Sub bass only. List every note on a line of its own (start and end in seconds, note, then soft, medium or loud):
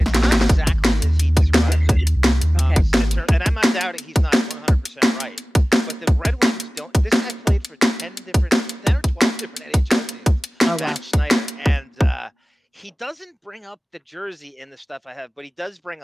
0.00 0.14 A#1 medium
0.15 0.34 A#1 medium
0.32 0.48 G#1 loud
0.49 1.00 G#1 loud
1.02 2.14 D#2 medium
2.16 2.40 C2 medium
2.42 2.75 D#2 medium
2.76 3.18 G#1 medium